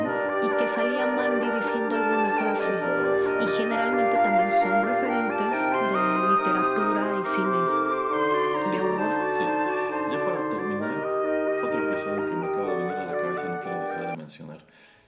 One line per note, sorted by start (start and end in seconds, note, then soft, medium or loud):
0.03 0.86 G2 medium
0.03 0.27 D4 medium
0.03 0.67 G4 medium
0.03 1.46 D5 medium
0.08 0.31 A#4 medium
0.26 0.50 G4 medium
0.26 0.54 D5 medium
0.48 0.72 D4 medium
0.52 0.77 A#4 medium
0.71 0.93 G4 soft
0.76 0.98 D5 medium
0.94 1.18 D4 medium
0.94 1.91 A#4 medium
0.98 1.79 G2 medium
0.98 1.22 A#4 medium
1.17 1.41 G4 medium
1.21 1.45 D5 medium
1.40 1.66 D4 medium
1.40 1.70 A#4 medium
1.45 1.90 A#5 medium
1.65 1.87 G4 medium
1.65 1.90 D5 medium
1.87 2.71 G2 medium
1.87 2.11 D4 medium
1.87 2.81 A4 medium
1.87 2.15 A#4 medium
1.91 2.39 A5 loud
2.10 2.34 G4 medium
2.10 2.39 D5 medium
2.33 2.58 D4 medium
2.37 2.62 A#4 medium
2.37 2.60 G5 medium
2.56 2.79 G4 medium
2.56 2.82 D5 medium
2.56 2.83 D#5 medium
2.79 3.60 A#2 medium
2.79 3.03 D4 medium
2.79 3.69 G4 medium
2.79 3.06 A#4 medium
2.79 3.29 D5 medium
3.02 3.27 G4 medium
3.02 3.28 D5 medium
3.25 3.49 D4 medium
3.25 3.49 A#4 medium
3.25 3.73 D#5 medium
3.47 3.69 G4 medium
3.47 3.69 D5 medium
3.69 4.51 A#2 medium
3.69 3.94 D4 medium
3.69 4.15 G4 medium
3.69 3.95 A#4 medium
3.69 5.06 F5 loud
3.93 4.16 G4 medium
3.93 4.17 D5 medium
4.14 4.39 D4 medium
4.14 5.47 F4 medium
4.14 4.41 A#4 medium
4.37 4.60 G4 medium
4.37 4.60 D5 medium
4.60 5.40 A#2 medium
4.60 4.84 D4 medium
4.60 4.85 A#4 medium
4.83 5.07 G4 medium
4.83 5.07 D5 medium
5.05 5.30 D4 medium
5.05 5.31 A#4 medium
5.05 5.33 G5 medium
5.28 5.50 G4 medium
5.28 5.50 D5 medium
5.28 5.54 A5 medium
5.50 6.27 C3 medium
5.50 6.94 D#4 medium
5.50 5.76 D#4 medium
5.50 5.74 A#4 medium
5.50 5.75 G5 medium
5.72 5.98 G4 medium
5.72 5.96 C5 medium
5.72 5.96 C6 medium
5.94 6.19 D#4 medium
5.94 6.18 A#4 medium
5.94 6.98 D#6 medium
6.16 6.38 G4 medium
6.16 6.36 C5 medium
6.37 7.14 C3 medium
6.37 6.64 D#4 medium
6.37 6.61 A#4 medium
6.59 6.85 G4 medium
6.59 6.81 C5 medium
6.80 7.03 A#4 medium
6.84 7.06 D#4 medium
7.02 7.25 G4 medium
7.02 7.23 C5 medium
7.24 8.00 C3 medium
7.24 7.48 D#4 medium
7.24 7.69 G4 medium
7.24 7.47 A#4 medium
7.24 8.14 D6 medium
7.45 7.70 G4 medium
7.45 7.69 C5 medium
7.67 7.91 D#4 soft
7.67 8.99 A4 medium
7.67 7.93 A#4 soft
7.89 8.09 G4 soft
7.89 8.11 C5 medium
8.10 8.87 D3 medium
8.10 8.33 D#4 medium
8.10 8.35 C5 medium
8.10 8.56 C6 medium
8.31 8.54 F#4 medium
8.31 8.58 D5 medium
8.53 8.77 D#4 soft
8.53 8.80 C5 medium
8.53 8.99 A#5 medium
8.75 8.96 F#4 medium
8.75 8.99 D5 soft
8.97 9.78 D3 medium
8.97 9.21 D#4 medium
8.97 9.91 F#4 medium
8.97 9.25 C5 medium
8.97 10.34 A5 medium
9.20 9.44 F#4 medium
9.20 9.49 D5 soft
9.42 9.67 D#4 soft
9.47 9.71 C5 soft
9.66 9.88 F#4 soft
9.66 9.90 D5 soft
9.88 10.69 D3 medium
9.88 10.35 D4 medium
9.88 10.12 D#4 soft
9.88 10.15 C5 soft
10.11 10.36 F#4 soft
10.11 10.37 D5 soft
10.34 10.58 D#4 soft
10.34 10.79 F#4 medium
10.34 10.60 C5 soft
10.56 10.76 F#4 soft
10.56 10.80 D5 soft
10.77 11.60 D#3 medium
10.77 11.01 D#4 soft
10.77 12.66 G4 medium
10.77 12.20 D#5 medium
10.81 11.06 A#4 medium
11.00 11.26 G4 soft
11.04 11.28 D#5 soft
11.24 11.48 D#4 soft
11.24 11.50 A#4 soft
11.47 11.68 G4 soft
11.47 11.70 D#5 soft
11.68 12.54 D#3 medium
11.68 11.93 D#4 soft
11.68 11.97 A#4 soft
11.92 12.17 G4 soft
11.92 12.20 D#5 soft
12.15 12.41 D#4 soft
12.15 12.44 A#4 soft
12.15 12.44 A#5 medium
12.40 12.63 G4 soft
12.40 12.65 D#5 soft
12.40 12.64 G5 soft
12.63 13.52 D3 soft
12.63 12.89 F#4 soft
12.63 13.33 A4 medium
12.63 13.10 F#5 medium
12.67 12.92 D5 soft
12.88 13.13 A4 soft
12.88 13.16 F#5 soft
13.10 13.38 F#4 soft
13.10 13.39 D5 soft
13.37 13.62 A4 soft
13.37 13.64 F#5 soft
13.37 13.66 F#5 soft
13.63 14.15 G2 soft
13.63 13.91 G4 soft
13.63 14.15 A#4 soft
13.63 13.93 D5 soft
13.63 14.15 G5 medium
13.89 14.15 A#4 soft
13.89 14.15 G5 soft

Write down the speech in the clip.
y que salía Mandy diciendo alguna frase. Es verdad. Y generalmente también son referentes de literatura y cine de horror. Sí. Ya para terminar, otro episodio que me acaba de venir a la cabeza y no quiero dejar de mencionar.